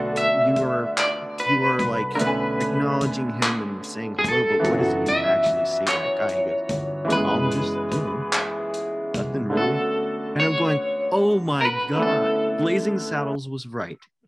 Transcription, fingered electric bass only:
Already playing: B1
1.80 C2
2.21 B1
4.65 F#1
6.70 G1
7.12 F#1
9.15 C2

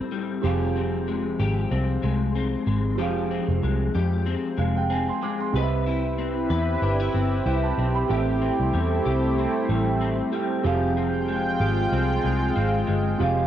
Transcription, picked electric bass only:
0.44 F1
1.40 G#1
1.71 C2
2.04 C2
2.67 G#1
2.99 F1
3.48 F1
3.63 C2
3.95 F2
4.58 F1
5.54 C2
6.50 E2
6.82 G1
7.14 G1
7.46 C2
7.78 B1
8.10 A1
8.60 C2
8.74 E2
9.06 C2
9.69 A1
10.65 F1
11.60 G#1
11.92 C2
12.24 C2
12.57 G#1
12.88 G1
13.20 F1

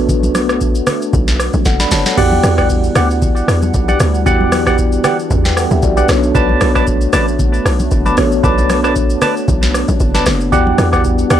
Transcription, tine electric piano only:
Already playing: B3 D4 F#4 A4 B4
1.65 A4 F#5
1.80 D5 B5
1.92 C#5 A5
2.06 A4 F#5
2.17 B3 E4 F#4 G4 D5
4.25 B3 E4 F#4 G4 D5
5.45 B4 G5
5.57 A4 F#5
5.71 G4 E5
5.83 F#4 D5
5.97 D4 B4
6.08 B3 C#4 F#4 A4 C#5
6.15 D4
8.17 B3 D4 F#4 A4 C#5
10.51 B3 E4 F#4 G4 D5

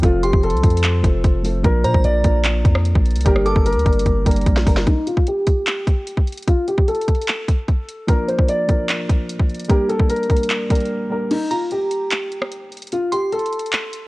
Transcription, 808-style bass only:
0.03 F1
0.33 F1
0.54 C2
0.64 F2
1.04 F1
1.24 F1
1.64 A#1
1.84 A#2
1.94 A#1
2.05 A#1
2.25 A#1
2.65 F2
2.95 A#1
3.15 C2
3.25 G1
3.56 G1
3.76 D2
3.86 G1
4.06 G1
4.26 G1
4.46 A#1
4.66 G1

